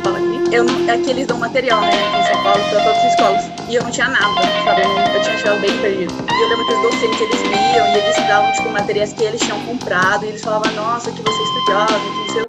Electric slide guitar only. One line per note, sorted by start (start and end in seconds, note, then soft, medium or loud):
0.00 1.04 F4 loud
1.73 1.85 C6 loud
1.82 1.90 F5 medium
1.94 2.06 D#5 loud
2.02 2.11 C6 medium
2.13 2.32 F5 medium
2.25 2.30 D#5 loud
2.34 2.47 C6 loud
2.45 2.53 F5 medium
2.57 2.76 D#5 medium
2.79 3.38 F5 loud
4.24 4.35 C6 loud
4.37 4.43 F5 loud
4.47 4.57 D#5 medium
4.55 4.62 C6 medium
4.67 4.84 F5 medium
4.77 4.80 D#5 loud
4.86 4.98 C6 medium
4.97 5.04 F5 medium
5.06 5.25 D#5 loud
5.25 5.85 C5 loud
6.29 7.50 C6 loud
7.53 7.73 G5 medium
7.74 7.94 F5 medium
7.94 8.15 D#5 medium
8.15 8.75 G5 loud
11.27 12.44 C6 loud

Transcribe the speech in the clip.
falo aqui, eu não, aqui eles dão material, né, aqui em São Paulo, para todas as escolas. E eu não tinha nada, sabe? Eu, não, eu tinha chegado bem perdido. E eu lembro que os docentes, eles viam e eles me davam, tipo, materiais que eles tinham comprado, e eles falavam, nossa, que você é estudiosa, que não sei o